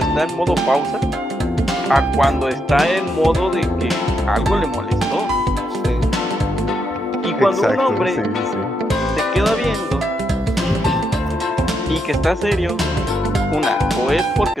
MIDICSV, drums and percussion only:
0, 0, Header, 1, 2, 480
1, 0, Start_track
1, 0, Tempo, 555556
1, 12, Time_signature, 4, 2, 24, 8
1, 12563, End_track
2, 0, Start_track
2, 0, Title_t, "Drums"
2, 10, Note_on_c, 9, 42, 70
2, 12, Note_on_c, 9, 36, 106
2, 16, Note_on_c, 9, 56, 72
2, 96, Note_off_c, 9, 42, 0
2, 98, Note_off_c, 9, 36, 0
2, 103, Note_off_c, 9, 56, 0
2, 168, Note_on_c, 9, 42, 46
2, 251, Note_off_c, 9, 42, 0
2, 251, Note_on_c, 9, 42, 81
2, 337, Note_off_c, 9, 42, 0
2, 404, Note_on_c, 9, 42, 55
2, 405, Note_on_c, 9, 36, 82
2, 490, Note_off_c, 9, 42, 0
2, 490, Note_on_c, 9, 38, 105
2, 490, Note_on_c, 9, 42, 71
2, 491, Note_off_c, 9, 36, 0
2, 493, Note_on_c, 9, 56, 62
2, 500, Note_on_c, 9, 39, 79
2, 576, Note_off_c, 9, 38, 0
2, 576, Note_off_c, 9, 42, 0
2, 579, Note_off_c, 9, 56, 0
2, 587, Note_off_c, 9, 39, 0
2, 646, Note_on_c, 9, 42, 60
2, 732, Note_off_c, 9, 42, 0
2, 732, Note_on_c, 9, 46, 60
2, 818, Note_off_c, 9, 46, 0
2, 883, Note_on_c, 9, 36, 90
2, 883, Note_on_c, 9, 42, 48
2, 969, Note_off_c, 9, 42, 0
2, 969, Note_on_c, 9, 42, 72
2, 970, Note_off_c, 9, 36, 0
2, 975, Note_on_c, 9, 56, 77
2, 1055, Note_off_c, 9, 42, 0
2, 1061, Note_off_c, 9, 56, 0
2, 1124, Note_on_c, 9, 42, 56
2, 1211, Note_off_c, 9, 42, 0
2, 1212, Note_on_c, 9, 36, 85
2, 1212, Note_on_c, 9, 42, 64
2, 1213, Note_on_c, 9, 56, 77
2, 1299, Note_off_c, 9, 36, 0
2, 1299, Note_off_c, 9, 42, 0
2, 1300, Note_off_c, 9, 56, 0
2, 1364, Note_on_c, 9, 36, 102
2, 1366, Note_on_c, 9, 42, 48
2, 1449, Note_off_c, 9, 42, 0
2, 1449, Note_on_c, 9, 42, 70
2, 1450, Note_off_c, 9, 36, 0
2, 1450, Note_on_c, 9, 38, 102
2, 1454, Note_on_c, 9, 56, 58
2, 1461, Note_on_c, 9, 39, 87
2, 1536, Note_off_c, 9, 42, 0
2, 1537, Note_off_c, 9, 38, 0
2, 1540, Note_off_c, 9, 56, 0
2, 1547, Note_off_c, 9, 39, 0
2, 1606, Note_on_c, 9, 42, 54
2, 1691, Note_off_c, 9, 42, 0
2, 1691, Note_on_c, 9, 42, 64
2, 1692, Note_on_c, 9, 56, 54
2, 1693, Note_on_c, 9, 36, 95
2, 1777, Note_off_c, 9, 42, 0
2, 1778, Note_off_c, 9, 56, 0
2, 1779, Note_off_c, 9, 36, 0
2, 1844, Note_on_c, 9, 42, 59
2, 1930, Note_off_c, 9, 42, 0
2, 1930, Note_on_c, 9, 42, 68
2, 1930, Note_on_c, 9, 56, 71
2, 1932, Note_on_c, 9, 36, 105
2, 2016, Note_off_c, 9, 42, 0
2, 2016, Note_off_c, 9, 56, 0
2, 2018, Note_off_c, 9, 36, 0
2, 2085, Note_on_c, 9, 42, 45
2, 2170, Note_off_c, 9, 42, 0
2, 2170, Note_on_c, 9, 42, 80
2, 2257, Note_off_c, 9, 42, 0
2, 2323, Note_on_c, 9, 42, 53
2, 2325, Note_on_c, 9, 36, 93
2, 2409, Note_off_c, 9, 42, 0
2, 2410, Note_on_c, 9, 38, 108
2, 2410, Note_on_c, 9, 42, 65
2, 2411, Note_on_c, 9, 56, 59
2, 2412, Note_off_c, 9, 36, 0
2, 2420, Note_on_c, 9, 39, 85
2, 2496, Note_off_c, 9, 38, 0
2, 2496, Note_off_c, 9, 42, 0
2, 2497, Note_off_c, 9, 56, 0
2, 2507, Note_off_c, 9, 39, 0
2, 2567, Note_on_c, 9, 42, 61
2, 2653, Note_off_c, 9, 42, 0
2, 2656, Note_on_c, 9, 46, 61
2, 2742, Note_off_c, 9, 46, 0
2, 2805, Note_on_c, 9, 36, 99
2, 2806, Note_on_c, 9, 42, 54
2, 2891, Note_off_c, 9, 42, 0
2, 2891, Note_on_c, 9, 42, 78
2, 2892, Note_off_c, 9, 36, 0
2, 2892, Note_on_c, 9, 36, 99
2, 2895, Note_on_c, 9, 56, 74
2, 2978, Note_off_c, 9, 42, 0
2, 2979, Note_off_c, 9, 36, 0
2, 2981, Note_off_c, 9, 56, 0
2, 3048, Note_on_c, 9, 42, 57
2, 3132, Note_on_c, 9, 56, 80
2, 3133, Note_on_c, 9, 36, 96
2, 3134, Note_off_c, 9, 42, 0
2, 3134, Note_on_c, 9, 42, 64
2, 3219, Note_off_c, 9, 56, 0
2, 3220, Note_off_c, 9, 36, 0
2, 3220, Note_off_c, 9, 42, 0
2, 3290, Note_on_c, 9, 42, 50
2, 3373, Note_off_c, 9, 42, 0
2, 3373, Note_on_c, 9, 42, 67
2, 3374, Note_on_c, 9, 38, 119
2, 3374, Note_on_c, 9, 56, 64
2, 3384, Note_on_c, 9, 39, 84
2, 3459, Note_off_c, 9, 42, 0
2, 3460, Note_off_c, 9, 38, 0
2, 3460, Note_off_c, 9, 56, 0
2, 3470, Note_off_c, 9, 39, 0
2, 3525, Note_on_c, 9, 36, 102
2, 3529, Note_on_c, 9, 42, 52
2, 3611, Note_off_c, 9, 36, 0
2, 3612, Note_on_c, 9, 56, 54
2, 3613, Note_off_c, 9, 42, 0
2, 3613, Note_on_c, 9, 42, 64
2, 3699, Note_off_c, 9, 42, 0
2, 3699, Note_off_c, 9, 56, 0
2, 3768, Note_on_c, 9, 42, 61
2, 3852, Note_on_c, 9, 56, 76
2, 3853, Note_off_c, 9, 42, 0
2, 3853, Note_on_c, 9, 36, 108
2, 3853, Note_on_c, 9, 42, 76
2, 3938, Note_off_c, 9, 56, 0
2, 3940, Note_off_c, 9, 36, 0
2, 3940, Note_off_c, 9, 42, 0
2, 4009, Note_on_c, 9, 42, 45
2, 4093, Note_off_c, 9, 42, 0
2, 4093, Note_on_c, 9, 42, 74
2, 4179, Note_off_c, 9, 42, 0
2, 4245, Note_on_c, 9, 42, 53
2, 4246, Note_on_c, 9, 36, 86
2, 4331, Note_on_c, 9, 56, 61
2, 4332, Note_off_c, 9, 36, 0
2, 4332, Note_off_c, 9, 42, 0
2, 4333, Note_on_c, 9, 38, 107
2, 4333, Note_on_c, 9, 42, 70
2, 4343, Note_on_c, 9, 39, 84
2, 4418, Note_off_c, 9, 56, 0
2, 4419, Note_off_c, 9, 38, 0
2, 4419, Note_off_c, 9, 42, 0
2, 4430, Note_off_c, 9, 39, 0
2, 4488, Note_on_c, 9, 42, 60
2, 4574, Note_off_c, 9, 42, 0
2, 4574, Note_on_c, 9, 46, 65
2, 4660, Note_off_c, 9, 46, 0
2, 4725, Note_on_c, 9, 36, 92
2, 4726, Note_on_c, 9, 42, 53
2, 4809, Note_off_c, 9, 42, 0
2, 4809, Note_on_c, 9, 42, 76
2, 4811, Note_off_c, 9, 36, 0
2, 4815, Note_on_c, 9, 56, 77
2, 4895, Note_off_c, 9, 42, 0
2, 4901, Note_off_c, 9, 56, 0
2, 4966, Note_on_c, 9, 42, 63
2, 5050, Note_on_c, 9, 56, 81
2, 5053, Note_off_c, 9, 42, 0
2, 5053, Note_on_c, 9, 36, 95
2, 5056, Note_on_c, 9, 42, 66
2, 5136, Note_off_c, 9, 56, 0
2, 5140, Note_off_c, 9, 36, 0
2, 5142, Note_off_c, 9, 42, 0
2, 5205, Note_on_c, 9, 36, 99
2, 5210, Note_on_c, 9, 42, 52
2, 5292, Note_off_c, 9, 36, 0
2, 5294, Note_off_c, 9, 42, 0
2, 5294, Note_on_c, 9, 42, 64
2, 5294, Note_on_c, 9, 56, 64
2, 5295, Note_on_c, 9, 38, 108
2, 5306, Note_on_c, 9, 39, 91
2, 5381, Note_off_c, 9, 42, 0
2, 5381, Note_off_c, 9, 56, 0
2, 5382, Note_off_c, 9, 38, 0
2, 5392, Note_off_c, 9, 39, 0
2, 5449, Note_on_c, 9, 42, 55
2, 5531, Note_off_c, 9, 42, 0
2, 5531, Note_on_c, 9, 42, 63
2, 5533, Note_on_c, 9, 56, 56
2, 5534, Note_on_c, 9, 36, 93
2, 5618, Note_off_c, 9, 42, 0
2, 5620, Note_off_c, 9, 36, 0
2, 5620, Note_off_c, 9, 56, 0
2, 5686, Note_on_c, 9, 42, 61
2, 5773, Note_off_c, 9, 42, 0
2, 7692, Note_on_c, 9, 42, 74
2, 7693, Note_on_c, 9, 36, 119
2, 7693, Note_on_c, 9, 49, 100
2, 7693, Note_on_c, 9, 54, 74
2, 7694, Note_on_c, 9, 56, 78
2, 7779, Note_off_c, 9, 42, 0
2, 7779, Note_off_c, 9, 49, 0
2, 7779, Note_off_c, 9, 54, 0
2, 7780, Note_off_c, 9, 36, 0
2, 7780, Note_off_c, 9, 56, 0
2, 7851, Note_on_c, 9, 42, 48
2, 7934, Note_off_c, 9, 42, 0
2, 7934, Note_on_c, 9, 42, 78
2, 7936, Note_on_c, 9, 54, 76
2, 8020, Note_off_c, 9, 42, 0
2, 8022, Note_off_c, 9, 54, 0
2, 8086, Note_on_c, 9, 42, 54
2, 8087, Note_on_c, 9, 36, 96
2, 8172, Note_off_c, 9, 42, 0
2, 8173, Note_off_c, 9, 36, 0
2, 8173, Note_on_c, 9, 42, 67
2, 8174, Note_on_c, 9, 38, 106
2, 8174, Note_on_c, 9, 54, 92
2, 8175, Note_on_c, 9, 56, 57
2, 8184, Note_on_c, 9, 39, 88
2, 8260, Note_off_c, 9, 38, 0
2, 8260, Note_off_c, 9, 42, 0
2, 8261, Note_off_c, 9, 54, 0
2, 8262, Note_off_c, 9, 56, 0
2, 8270, Note_off_c, 9, 39, 0
2, 8329, Note_on_c, 9, 42, 58
2, 8415, Note_off_c, 9, 42, 0
2, 8417, Note_on_c, 9, 46, 71
2, 8419, Note_on_c, 9, 54, 77
2, 8504, Note_off_c, 9, 46, 0
2, 8505, Note_off_c, 9, 54, 0
2, 8566, Note_on_c, 9, 36, 100
2, 8567, Note_on_c, 9, 42, 56
2, 8651, Note_off_c, 9, 42, 0
2, 8651, Note_on_c, 9, 42, 75
2, 8653, Note_off_c, 9, 36, 0
2, 8659, Note_on_c, 9, 56, 76
2, 8738, Note_off_c, 9, 42, 0
2, 8746, Note_off_c, 9, 56, 0
2, 8808, Note_on_c, 9, 42, 59
2, 8892, Note_on_c, 9, 54, 58
2, 8894, Note_off_c, 9, 42, 0
2, 8894, Note_on_c, 9, 36, 97
2, 8894, Note_on_c, 9, 42, 71
2, 8896, Note_on_c, 9, 56, 79
2, 8979, Note_off_c, 9, 54, 0
2, 8980, Note_off_c, 9, 36, 0
2, 8980, Note_off_c, 9, 42, 0
2, 8982, Note_off_c, 9, 56, 0
2, 9045, Note_on_c, 9, 36, 98
2, 9048, Note_on_c, 9, 42, 52
2, 9132, Note_off_c, 9, 36, 0
2, 9132, Note_off_c, 9, 42, 0
2, 9132, Note_on_c, 9, 42, 68
2, 9133, Note_on_c, 9, 38, 112
2, 9134, Note_on_c, 9, 54, 109
2, 9137, Note_on_c, 9, 56, 60
2, 9143, Note_on_c, 9, 39, 96
2, 9218, Note_off_c, 9, 42, 0
2, 9219, Note_off_c, 9, 38, 0
2, 9220, Note_off_c, 9, 54, 0
2, 9224, Note_off_c, 9, 56, 0
2, 9230, Note_off_c, 9, 39, 0
2, 9289, Note_on_c, 9, 42, 58
2, 9371, Note_off_c, 9, 42, 0
2, 9371, Note_on_c, 9, 42, 63
2, 9373, Note_on_c, 9, 54, 69
2, 9374, Note_on_c, 9, 36, 98
2, 9457, Note_off_c, 9, 42, 0
2, 9459, Note_off_c, 9, 54, 0
2, 9460, Note_off_c, 9, 36, 0
2, 9526, Note_on_c, 9, 42, 61
2, 9610, Note_off_c, 9, 42, 0
2, 9610, Note_on_c, 9, 42, 75
2, 9611, Note_on_c, 9, 54, 71
2, 9613, Note_on_c, 9, 36, 122
2, 9616, Note_on_c, 9, 56, 74
2, 9697, Note_off_c, 9, 42, 0
2, 9697, Note_off_c, 9, 54, 0
2, 9699, Note_off_c, 9, 36, 0
2, 9703, Note_off_c, 9, 56, 0
2, 9767, Note_on_c, 9, 42, 48
2, 9852, Note_off_c, 9, 42, 0
2, 9852, Note_on_c, 9, 42, 82
2, 9854, Note_on_c, 9, 54, 80
2, 9938, Note_off_c, 9, 42, 0
2, 9940, Note_off_c, 9, 54, 0
2, 10006, Note_on_c, 9, 42, 61
2, 10007, Note_on_c, 9, 36, 91
2, 10092, Note_off_c, 9, 42, 0
2, 10093, Note_off_c, 9, 36, 0
2, 10093, Note_on_c, 9, 38, 116
2, 10093, Note_on_c, 9, 42, 71
2, 10094, Note_on_c, 9, 54, 97
2, 10099, Note_on_c, 9, 56, 58
2, 10103, Note_on_c, 9, 39, 88
2, 10179, Note_off_c, 9, 38, 0
2, 10179, Note_off_c, 9, 42, 0
2, 10180, Note_off_c, 9, 54, 0
2, 10185, Note_off_c, 9, 56, 0
2, 10190, Note_off_c, 9, 39, 0
2, 10248, Note_on_c, 9, 42, 60
2, 10334, Note_off_c, 9, 42, 0
2, 10334, Note_on_c, 9, 46, 71
2, 10335, Note_on_c, 9, 54, 69
2, 10420, Note_off_c, 9, 46, 0
2, 10421, Note_off_c, 9, 54, 0
2, 10484, Note_on_c, 9, 42, 54
2, 10486, Note_on_c, 9, 36, 97
2, 10571, Note_off_c, 9, 42, 0
2, 10571, Note_on_c, 9, 42, 79
2, 10572, Note_off_c, 9, 36, 0
2, 10573, Note_on_c, 9, 36, 105
2, 10579, Note_on_c, 9, 56, 71
2, 10657, Note_off_c, 9, 42, 0
2, 10659, Note_off_c, 9, 36, 0
2, 10666, Note_off_c, 9, 56, 0
2, 10726, Note_on_c, 9, 42, 61
2, 10812, Note_off_c, 9, 42, 0
2, 10812, Note_on_c, 9, 54, 62
2, 10814, Note_on_c, 9, 36, 95
2, 10814, Note_on_c, 9, 42, 65
2, 10817, Note_on_c, 9, 56, 84
2, 10899, Note_off_c, 9, 54, 0
2, 10900, Note_off_c, 9, 36, 0
2, 10900, Note_off_c, 9, 42, 0
2, 10903, Note_off_c, 9, 56, 0
2, 10968, Note_on_c, 9, 42, 54
2, 11050, Note_off_c, 9, 42, 0
2, 11050, Note_on_c, 9, 42, 71
2, 11051, Note_on_c, 9, 38, 110
2, 11052, Note_on_c, 9, 54, 103
2, 11056, Note_on_c, 9, 56, 64
2, 11062, Note_on_c, 9, 39, 92
2, 11137, Note_off_c, 9, 42, 0
2, 11138, Note_off_c, 9, 38, 0
2, 11139, Note_off_c, 9, 54, 0
2, 11143, Note_off_c, 9, 56, 0
2, 11148, Note_off_c, 9, 39, 0
2, 11206, Note_on_c, 9, 36, 92
2, 11209, Note_on_c, 9, 42, 58
2, 11292, Note_off_c, 9, 36, 0
2, 11293, Note_off_c, 9, 42, 0
2, 11293, Note_on_c, 9, 42, 66
2, 11295, Note_on_c, 9, 54, 69
2, 11380, Note_off_c, 9, 42, 0
2, 11382, Note_off_c, 9, 54, 0
2, 11451, Note_on_c, 9, 42, 61
2, 11535, Note_on_c, 9, 36, 118
2, 11535, Note_on_c, 9, 56, 75
2, 11536, Note_off_c, 9, 42, 0
2, 11536, Note_on_c, 9, 42, 76
2, 11537, Note_on_c, 9, 54, 72
2, 11621, Note_off_c, 9, 56, 0
2, 11622, Note_off_c, 9, 36, 0
2, 11623, Note_off_c, 9, 42, 0
2, 11623, Note_off_c, 9, 54, 0
2, 11693, Note_on_c, 9, 42, 46
2, 11775, Note_off_c, 9, 42, 0
2, 11775, Note_on_c, 9, 42, 88
2, 11777, Note_on_c, 9, 54, 81
2, 11862, Note_off_c, 9, 42, 0
2, 11864, Note_off_c, 9, 54, 0
2, 11927, Note_on_c, 9, 42, 59
2, 11928, Note_on_c, 9, 36, 91
2, 12014, Note_off_c, 9, 42, 0
2, 12015, Note_off_c, 9, 36, 0
2, 12015, Note_on_c, 9, 38, 101
2, 12015, Note_on_c, 9, 42, 66
2, 12016, Note_on_c, 9, 54, 100
2, 12016, Note_on_c, 9, 56, 63
2, 12026, Note_on_c, 9, 39, 91
2, 12102, Note_off_c, 9, 38, 0
2, 12102, Note_off_c, 9, 42, 0
2, 12102, Note_off_c, 9, 54, 0
2, 12103, Note_off_c, 9, 56, 0
2, 12112, Note_off_c, 9, 39, 0
2, 12170, Note_on_c, 9, 42, 61
2, 12256, Note_off_c, 9, 42, 0
2, 12256, Note_on_c, 9, 46, 66
2, 12257, Note_on_c, 9, 54, 75
2, 12342, Note_off_c, 9, 46, 0
2, 12344, Note_off_c, 9, 54, 0
2, 12407, Note_on_c, 9, 36, 97
2, 12409, Note_on_c, 9, 42, 56
2, 12491, Note_off_c, 9, 42, 0
2, 12491, Note_on_c, 9, 42, 78
2, 12493, Note_off_c, 9, 36, 0
2, 12497, Note_on_c, 9, 56, 82
2, 12563, Note_off_c, 9, 42, 0
2, 12563, Note_off_c, 9, 56, 0
2, 12563, End_track
0, 0, End_of_file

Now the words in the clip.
está en modo pausa a cuando está en modo de que algo le molestó. Sí. Y cuando un hombre sí, sí. se queda viendo y que está serio, una, o es porque